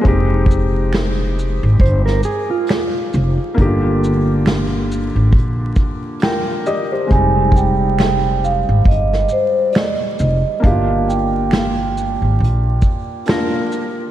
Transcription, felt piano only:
0.01 G#3 C4
0.06 D#4 G4
3.54 D3 A#3
3.59 D#4 G4
3.65 F4
6.23 F4 A#4 G5
6.66 G4 D5 D#5
6.92 G4 C5
7.07 G#3 C4
7.11 G3 D#4
10.60 A#3 D4
10.64 E4 G4
10.71 F4
13.26 A#3 D4 F4 A#4

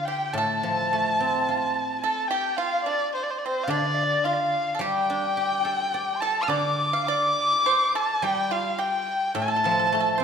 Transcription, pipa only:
0.08 G4
0.38 A4
2.04 A4
2.31 G4
2.58 F4
2.86 D4
3.46 C4
3.71 D4
4.25 F4
4.75 A4
4.81 G4
6.22 A4
6.43 F5
6.49 D5
6.93 F5
7.08 D5
7.66 C5
7.95 A4
8.24 G4
8.51 F4
8.79 G4
9.35 A4
9.42 A4
9.48 A4
9.56 A4
9.64 A4
9.71 A4
9.79 A4
9.87 A4
9.95 A4
10.00 A4
10.18 C5

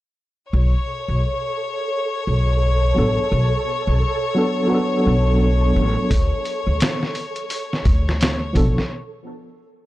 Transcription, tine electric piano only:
2.95 F#3 B3 D4 A4
4.34 F#3 B3 D4 A4
4.67 F#3 B3
4.72 D4 A4
8.53 F3 B3 D4 A4

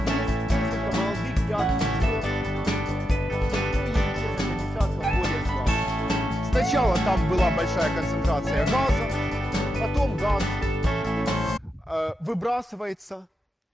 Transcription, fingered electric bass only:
0.05 A1
0.29 A1
0.50 A1
0.71 A1
0.93 A1
1.15 A1
1.36 A1
1.59 A1
1.81 A1
2.01 G1
2.23 G1
2.45 G1
2.66 G1
2.89 G1
3.09 G1
3.31 G1
3.52 G1
3.73 G1
3.96 G1
4.16 G1
4.37 G1
4.58 G1
4.80 G1
5.02 G1
5.23 G1
5.45 G1
5.67 A1
5.87 A1
6.09 A1
6.30 A1
6.53 A1
6.74 A1
6.95 A1
7.17 A1
7.38 A1
7.60 A1
7.81 A1
8.03 A1
8.25 A1
8.44 A1
8.66 F#1
8.88 G1
9.10 G1
9.31 G1
9.53 G1
9.74 G1
9.97 G1
10.19 G1
10.40 G1
10.63 G1
10.85 A1
11.05 A1
11.29 A1
11.48 A1

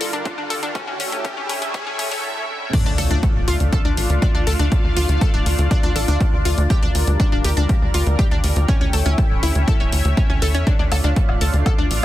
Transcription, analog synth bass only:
2.86 D2
2.98 D2
3.11 D2
3.35 D1
3.48 D2
3.60 D2
3.85 D2
3.97 A1
4.10 D2
4.35 D2
4.47 D2
4.59 D2
4.84 D2
4.96 D2
5.09 D2
5.34 D1
5.46 D2
5.58 D2
5.83 D2
5.96 A1
6.08 D2
6.33 D2
6.45 D2
6.58 D2
6.83 D2
6.95 D2
7.07 D2
7.32 D1
7.44 D2
7.57 D2
7.82 D2
7.94 D2
8.07 D2
8.31 D2
8.44 D2
8.56 D2
8.81 D2
8.93 D2
9.06 D2
9.30 D1
9.43 D2
9.55 D2
9.80 D1
9.92 D2
10.05 D2
10.30 D2
10.42 D2
10.54 E2
10.79 D2
10.91 D2
11.04 D2
11.29 D1
11.41 D2
11.54 D2
11.78 D2
11.91 A1

